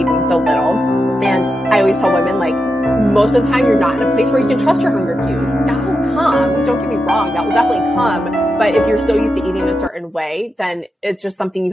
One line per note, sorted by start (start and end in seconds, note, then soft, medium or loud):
0.00 2.82 C2 soft
0.00 0.29 C4 soft
0.00 1.87 D4 soft
0.00 1.65 E5 medium
0.07 0.42 E4 soft
0.07 0.48 B5 medium
0.29 0.61 C4 soft
0.46 0.81 E4 soft
0.46 1.27 A5 medium
0.68 1.00 C4 soft
0.88 1.20 G3 soft
1.08 1.40 C4 soft
1.25 1.59 E4 soft
1.25 1.66 G5 medium
1.48 1.79 C4 soft
1.65 1.99 E4 soft
1.65 2.06 E5 medium
1.87 2.07 D4 soft
2.05 2.39 E4 soft
2.05 2.85 D5 medium
2.27 2.59 C4 soft
2.47 2.79 E4 soft
2.66 2.86 C4 soft
2.83 5.14 C2 soft
2.83 3.62 E5 medium
3.05 3.36 C#4 soft
3.24 3.44 D4 soft
3.43 3.75 C#4 soft
3.61 3.94 E4 soft
3.61 4.00 C#5 medium
3.82 4.13 C#4 soft
3.98 4.32 E4 soft
3.98 5.94 B4 medium
4.20 4.52 C#4 soft
4.40 4.72 G#3 soft
4.59 4.91 C#4 soft
4.78 5.11 E4 soft
4.98 5.19 C#4 soft
5.18 6.31 C2 soft
5.37 5.69 C#4 soft
5.57 5.76 D4 soft
5.76 6.07 C#4 soft
5.96 6.27 E4 soft
6.15 6.34 C#4 soft
6.32 8.72 D2 soft
6.32 7.12 C#5 medium
6.55 6.86 D4 soft
6.74 6.93 E4 soft
6.93 7.25 D4 soft
7.09 7.44 E4 soft
7.09 7.51 G5 medium
7.32 7.65 D4 soft
7.51 7.85 E4 soft
7.51 8.33 F#5 medium
7.74 8.06 D4 soft
7.95 8.27 F#3 soft
8.14 8.47 D4 soft
8.33 8.68 E4 soft
8.33 8.75 E5 medium
8.55 8.76 D4 soft
8.74 9.87 B1 soft
8.74 9.61 C#5 medium
8.96 9.31 C#4 soft
9.18 9.40 D#4 soft
9.40 9.75 C#4 soft
9.59 9.87 D#4 soft
9.59 9.87 B4 medium
9.82 9.87 C#4 soft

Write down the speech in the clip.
eating so little. And I always tell women like, most of the time you're not in a place where you can trust your hunger cues. That will come. Don't get me wrong. That will definitely come. But if you're so used to eating a certain way, then it's just something you